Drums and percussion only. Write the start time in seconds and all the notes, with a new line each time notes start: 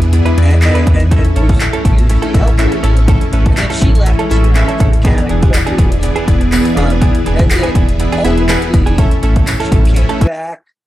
0.02 closed hi-hat
0.13 closed hi-hat
0.26 closed hi-hat
0.38 closed hi-hat
0.51 closed hi-hat
0.62 clap, closed hi-hat
0.75 closed hi-hat
0.87 kick, closed hi-hat
1.00 closed hi-hat
1.11 kick, closed hi-hat
1.25 closed hi-hat
1.36 closed hi-hat
1.49 kick, closed hi-hat
1.60 clap, closed hi-hat
1.73 closed hi-hat
1.85 kick, closed hi-hat
1.98 closed hi-hat
2.10 closed hi-hat
2.23 closed hi-hat
2.34 kick, closed hi-hat
2.47 closed hi-hat
2.59 clap, closed hi-hat
2.72 closed hi-hat
2.84 closed hi-hat
2.97 closed hi-hat
3.08 kick, closed hi-hat
3.21 closed hi-hat
3.33 closed hi-hat
3.46 kick, closed hi-hat
3.57 clap, closed hi-hat
3.70 closed hi-hat
3.82 kick, closed hi-hat
3.95 closed hi-hat
4.06 closed hi-hat
4.19 closed hi-hat
4.31 closed hi-hat
4.44 closed hi-hat
4.55 clap, closed hi-hat
4.69 closed hi-hat
4.80 kick, closed hi-hat
4.93 closed hi-hat
5.05 kick, closed hi-hat
5.18 closed hi-hat
5.29 closed hi-hat
5.43 kick, closed hi-hat
5.54 clap, closed hi-hat, tambourine
5.67 closed hi-hat
5.78 kick, closed hi-hat
5.92 closed hi-hat
6.03 closed hi-hat
6.16 closed hi-hat
6.28 kick, closed hi-hat
6.41 closed hi-hat
6.52 clap, closed hi-hat, tambourine
6.65 closed hi-hat
6.77 closed hi-hat
6.90 closed hi-hat
7.02 kick, closed hi-hat
7.15 closed hi-hat
7.26 closed hi-hat
7.39 kick, closed hi-hat
7.51 clap, closed hi-hat, tambourine
7.64 closed hi-hat
7.75 kick, closed hi-hat
7.89 closed hi-hat
8.00 closed hi-hat
8.13 closed hi-hat
8.25 closed hi-hat
8.38 closed hi-hat
8.49 clap, closed hi-hat, tambourine
8.62 closed hi-hat
8.74 kick, closed hi-hat
8.87 closed hi-hat
8.98 kick, closed hi-hat
9.11 closed hi-hat
9.23 closed hi-hat
9.36 kick, closed hi-hat
9.47 clap, closed hi-hat, tambourine
9.60 closed hi-hat
9.72 kick, closed hi-hat
9.85 closed hi-hat
9.96 closed hi-hat
10.09 closed hi-hat
10.21 kick, closed hi-hat